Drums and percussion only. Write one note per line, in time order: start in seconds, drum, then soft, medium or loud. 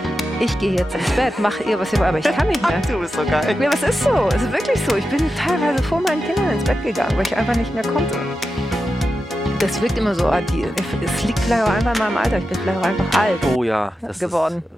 0.19 finger snap loud
0.19 closed hi-hat medium
0.48 kick medium
0.48 closed hi-hat medium
0.78 kick medium
0.78 closed hi-hat medium
1.07 kick loud
1.07 closed hi-hat medium
1.95 kick loud
1.95 closed hi-hat medium
2.25 closed hi-hat medium
2.40 kick loud
2.54 finger snap loud
2.54 closed hi-hat medium
2.84 kick medium
2.84 closed hi-hat medium
3.13 closed hi-hat medium
3.42 closed hi-hat medium
3.72 finger snap loud
3.72 closed hi-hat loud
4.02 closed hi-hat medium
4.31 kick loud
4.31 closed hi-hat medium
4.60 closed hi-hat medium
4.90 finger snap loud
4.90 closed hi-hat medium
5.19 kick medium
5.19 closed hi-hat medium
5.48 closed hi-hat medium
5.78 kick loud
5.78 closed hi-hat medium
6.07 finger snap loud
6.07 closed hi-hat loud
6.37 closed hi-hat medium
6.66 kick loud
6.66 closed hi-hat medium
6.95 closed hi-hat medium
7.10 kick loud
7.25 finger snap loud
7.25 closed hi-hat medium
7.54 kick medium
7.54 closed hi-hat medium
7.84 closed hi-hat loud
8.13 closed hi-hat medium
8.42 finger snap loud
8.42 closed hi-hat loud
8.72 open hi-hat medium
9.01 kick loud
9.01 closed hi-hat medium
9.31 closed hi-hat medium
9.60 finger snap loud
9.60 closed hi-hat medium
9.89 kick medium
9.89 closed hi-hat medium
10.19 kick loud
10.19 closed hi-hat loud
10.48 kick loud
10.48 closed hi-hat medium
10.78 finger snap loud
10.78 closed hi-hat loud
11.07 open hi-hat medium
11.37 kick loud
11.37 closed hi-hat loud
11.37 crash loud
11.66 closed hi-hat medium
11.81 kick loud
11.96 clap loud
11.96 closed hi-hat loud
12.25 kick medium
12.25 closed hi-hat medium
12.54 closed hi-hat loud
12.84 closed hi-hat medium
13.13 clap loud
13.13 closed hi-hat loud
13.43 open hi-hat medium